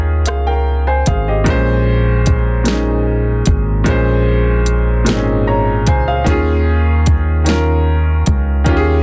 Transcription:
Already playing: D#2 D#3 C#4 F4 G#4
0.26 C#2 G#4 F5, cross-stick, closed hi-hat
0.47 A#4 G5
0.87 C5 G#5
1.06 G#1 G#4 F5, kick, closed hi-hat
1.28 G4 D#5
1.44 A#1 A#2 G#3 C#4, kick, closed hi-hat
1.50 C5
2.26 kick, closed hi-hat
2.64 A#2 G#3 C#4, closed hi-hat
2.68 D#4, snare
3.46 G#1, kick, closed hi-hat
3.84 A#1 A#2 G#3 C#4, kick, closed hi-hat
3.90 C5
4.66 closed hi-hat
5.04 G#1 A#2 G#3 C4, closed hi-hat
5.09 D#4, snare
5.15 C#4
5.47 C#5 A#5
5.87 C#2 C5 G#5, kick, closed hi-hat
6.08 G#4 F5
6.24 D#2 D#3 C#4, kick, closed hi-hat
6.28 F4 G#4
7.06 kick, closed hi-hat
7.44 D#3 C#4 F4, closed hi-hat
7.49 A#4, snare
8.26 C#2, kick, closed hi-hat
8.64 D#2 D#3 C#4 F4, kick, closed hi-hat
8.70 G4
8.77 G#4

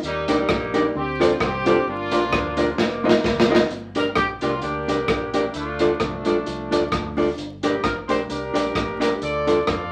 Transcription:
0.03 D#2 G3 A#3 D#4, hi-hat pedal
0.27 C2 G3 A#3 D4 D#4 G4 A#4 D5, closed hi-hat
0.49 A#1, kick, cross-stick
0.73 D4 D#4 G4 A#4 D5, closed hi-hat
0.95 D2 C4 G4, muted hollow-body jazz guitar stroke
1.20 C4 D4 F4 A4 C5 D5, cross-stick, closed hi-hat
1.40 C2 C4 F4 G4 C5, kick, cross-stick
1.65 C4 D4 F4 A4 C5 D5, closed hi-hat
1.86 G1 A#3 D4 F4
2.11 A#1 D4 F4 G4 A#4 D5, closed hi-hat
2.32 D2, kick, cross-stick
2.57 D4 F4 G4 A#4 D5, closed hi-hat
2.78 F1 A#3 D#4, muted hollow-body jazz guitar stroke, snare
3.03 C4 D#4 F4 A#4 D#5
3.09 snare
3.24 D2, kick, snare
3.40 snare
3.49 C4 D#4 F4 A#4 D#5
3.55 snare
3.70 G1, closed hi-hat
3.95 D4 G4 A#4 D5, closed hi-hat
4.15 A#1 G4, kick, cross-stick, closed hi-hat
4.41 C2 D4 F4 G4 A#4 D5, closed hi-hat
4.61 D2 A#3 D4 G4, muted hollow-body jazz guitar stroke, closed hi-hat
4.88 C2 D4 G4 A#4 D5, closed hi-hat
5.08 A#1, kick, cross-stick, closed hi-hat
5.32 D4 G4 A#4 D5, closed hi-hat
5.52 D2 A3 D4 F4, closed hi-hat
5.79 D4 F4 A4 D5, closed hi-hat
5.98 C2 F3 A3 D4, kick, cross-stick, closed hi-hat
6.25 A#1 D4 F4 A4 D5, closed hi-hat
6.46 C2, muted hollow-body jazz guitar stroke, closed hi-hat
6.71 D2 D4 F4 A4 D5, closed hi-hat
6.92 D2, kick, cross-stick, closed hi-hat
7.17 D4 F4 A4 D5, open hi-hat
7.38 G1, closed hi-hat
7.63 D4 G4 A#4 D5, closed hi-hat
7.83 A1 A#4, kick, cross-stick, closed hi-hat
8.08 A#1 D4 G4 A#4 C5 D5, closed hi-hat
8.29 C2 D4 G4 A#4, muted hollow-body jazz guitar stroke, closed hi-hat
8.54 A#1 D4 G4 A#4 D5, closed hi-hat
8.75 A1, kick, cross-stick, closed hi-hat
9.00 D4 G4 A#4 D5, cross-stick, closed hi-hat
9.22 D2 F4 A4 D5, closed hi-hat
9.47 D4 F4 A4 D5, closed hi-hat
9.67 F2 A4 D5 F5, kick, cross-stick, closed hi-hat

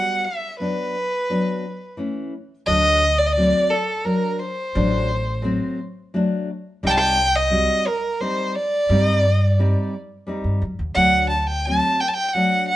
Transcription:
Already playing: G3 B3 F#4 F#5
0.25 E5
0.59 F#3 B3 D4 B4
1.30 F#3 B3 D4
1.97 E3 A3 C#4
2.66 D2 D3 F#3 A3 D#5
3.18 D5
3.26 D#5
3.32 D5
3.37 F#3 A3 C4
3.70 A4
4.05 F#3 D4 A#4
4.39 C5
4.75 A1 F#3 A3 D4
5.42 F#3 A3 C4
6.14 F#3 A3 D4
6.83 C2 G3 C4 D#4 G5
6.90 A5
6.98 G5
7.36 D#5
7.50 G3 C4 F#4
7.87 A#4
8.20 G3 C4 D#4 C5
8.55 D5
8.89 G2 G3 C4 D#4
9.59 G3 C4 D#4
10.27 G3 C4 D#4
10.44 G2
10.62 F#2
10.79 D#2
10.94 D2 F#3 A3 D4 F#5
11.30 A5
11.42 A5
11.47 G5
11.65 F#3 A3 C4 A5
12.00 G5
12.08 A5
12.14 G5
12.28 G5
12.33 F#3 A3 D4 F#5
12.68 F#5

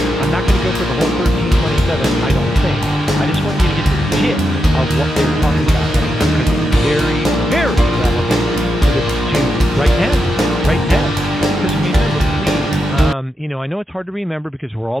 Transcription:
Already playing: A#1 A#2 F3 A#3 D4 F4 D5
0.21 A#1, ride
0.47 A#1 A#2 F3 A#3, kick, ride
0.73 A#1, ride
0.98 A#1, snare, ride
1.26 A#1, kick, ride
1.50 A#1 A#2 F3 A#3, kick, ride
1.65 snare
1.78 F1, kick, ride
2.03 A#1, snare, ride
2.30 F#1, kick, ride
2.54 G1 G2 D3 G3 A#3 F4 G4 D5, kick, ride
2.82 G1, ride
3.08 G1, snare, ride
3.33 G1, ride
3.47 snare
3.59 G1 G2 D3 G3, kick, ride
3.86 D2, kick, ride
4.12 G1, snare, ride
4.38 F2, ride
4.62 D#2 D#3 A#3 D#4 G4 D#5, kick, ride
4.66 D#4
4.89 D#2, ride
5.16 D#2, snare, ride
5.42 D#2, kick, ride
5.56 snare
5.67 D#2 D#3 A#3 D#4, kick, ride
5.82 snare
5.94 A#1, kick, ride
6.20 D#2, snare, ride
6.46 A1, kick, ride
6.71 A#1 A#2 F3 A#3 D4 F4 A#4 D5, kick, crash
6.75 A#3
6.99 A#1, ride
7.25 A#1 D4 F4 A#4 D5, snare, ride
7.51 A#1, ride
7.66 snare
7.77 A#1 A#2 F3 A#3 D4 F4 A#4 D5, kick, ride
7.92 snare
8.04 F1, kick, ride
8.29 A#1 D4 F4 A#4 D5, snare, ride
8.56 A#1, ride
8.81 A#1 A#2 F3 A#3 D4 F4 A#4 D5, kick, ride
9.07 A#1, ride
9.33 A#1 D4 F4 A#4 D5, snare, ride
9.60 A#1, kick, ride
9.74 snare
9.85 A#1 A#2 F3 A#3 D4 F4 A#4 D5, kick, ride
10.01 snare
10.12 F1, kick, ride
10.37 A#1 D4 F4 A#4 D5, snare, ride
10.64 F1, kick, ride
10.88 G1 G2 D3 G3 A#3 F4 G4 A#4 D5, kick, ride
11.16 G1, ride
11.41 G1 F4 G4 A#4 D5, snare, ride
11.67 G1, ride
11.82 snare
11.92 G1 G2 D3 F4 G4 A#4 D5, kick, ride
11.97 G3
12.08 snare
12.20 D2, kick, ride
12.46 G1 F4 G4 A#4 D5, snare, ride
12.72 G1, ride
12.97 D#2 D#3 A#3 D#4 G4 A#4 D#5, kick, ride

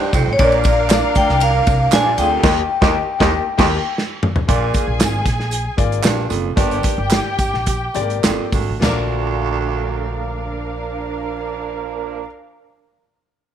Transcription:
Already playing: D#4 C5 D5 G5
0.13 C2 F2, kick, ride, tambourine
0.27 A1
0.33 C#5
0.39 A#1 A#2 A#3 D4 F4 A#4 D5 F5, kick, ride, tambourine
0.52 ride
0.64 kick, ride, tambourine
0.90 A#3 D4 F4 D5, snare, clap, ride, tambourine
1.15 D2 G5, kick, ride, tambourine
1.29 C2, snare
1.40 A#3 A#4 F5, ride, tambourine
1.67 C2, kick, ride, tambourine
1.92 A#1 G2 A#3 D4 D5 G#5, snare, clap, ride, tambourine
2.06 D4 F4
2.18 D2 F2 F4 G#4 G5, ride, tambourine
2.32 G4 A#4
2.42 D#2 A#3 D#4 G4 A#4 D#5, kick, snare, crash
2.81 D#2 A#3 D#4 G4 A#4 D#5, kick, snare
3.19 D#2 A#3 D#4 G4 A#4 D#5, kick, snare
3.57 D#2 A#3 D#4 G4 A#4 D#5, kick, snare, crash
3.98 snare
4.23 mid tom
4.36 floor tom
4.47 A#1 A#2 A#3 F4 G#4 D5 G#5, kick, closed hi-hat
4.74 kick, closed hi-hat, tambourine
4.87 A#1
5.00 G#1, snare, clap, closed hi-hat, tambourine
5.26 A#1, kick, snare, closed hi-hat, tambourine
5.40 snare
5.51 closed hi-hat, tambourine
5.77 G#1 A#3 F4 D5, kick, closed hi-hat, tambourine
5.92 closed hi-hat
6.03 A#1 G2, snare, clap, closed hi-hat, tambourine
6.29 F#1 F2, closed hi-hat, tambourine
6.56 G1 G2 A#3 G4 D5 G5, kick, closed hi-hat, tambourine
6.71 closed hi-hat
6.83 kick, closed hi-hat, tambourine
6.98 G1
7.11 snare, clap, closed hi-hat, tambourine
7.39 G#1, kick, closed hi-hat, tambourine
7.53 A#1, snare
7.66 kick, closed hi-hat, tambourine
7.94 G#1 G#3 G4 D5, closed hi-hat, tambourine
8.01 A#3
8.10 closed hi-hat
8.23 G1 F2, snare, clap, closed hi-hat, tambourine
8.52 G#1 D2, kick, open hi-hat, tambourine
8.69 A1
8.80 D2 F3 A#3 D4 F4 A#4 F5, snare, floor tom, china, tambourine
8.84 A#1 D5

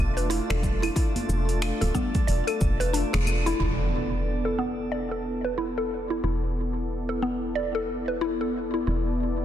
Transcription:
Already playing: E1 A3 D4 F4 A4 D5
0.17 B4, open hi-hat, shaker
0.30 E4, open hi-hat, shaker
0.50 E1 A4, finger snap, open hi-hat
0.62 kick, high conga, low conga, shaker
0.82 E4, open hi-hat, high bongo, claves, shaker
0.96 E4, kick, open hi-hat, shaker
1.16 open hi-hat, high conga, shaker
1.29 E1, high bongo, shaker
1.49 open hi-hat, shaker
1.62 finger snap, open hi-hat, claves, shaker
1.81 D1 A4, open hi-hat, high conga, shaker
1.95 B3, kick, low conga, shaker
2.14 kick, open hi-hat, high bongo, high conga, low conga, shaker
2.27 E1 D5, open hi-hat, shaker
2.47 A4, open hi-hat, claves, shaker
2.61 E1, kick, high conga, shaker
2.80 B4, open hi-hat, shaker
2.93 D4, open hi-hat, shaker
3.13 E1 G#4, finger snap, open hi-hat, shaker
3.27 high conga, claves, shaker
3.46 E4, open hi-hat, high bongo, shaker
3.60 E1 B3 E4, impact, shaker
3.80 shaker
3.93 shaker
4.13 shaker
4.26 E4, shaker
4.45 A4, shaker
4.59 B3, shaker
4.79 shaker
4.92 D5, shaker
5.11 A4
5.25 shaker
5.44 B4
5.58 E4
5.78 A4 D5
5.91 shaker
6.10 E4
6.24 E1 E4
6.57 shaker
6.77 shaker
6.90 shaker
7.09 A4
7.22 B3, shaker
7.43 shaker
7.55 D5
7.75 A4
7.89 shaker
8.08 B4
8.21 E4
8.41 A4
8.55 shaker
8.74 E4
8.87 E1 E4
9.21 shaker
9.40 shaker

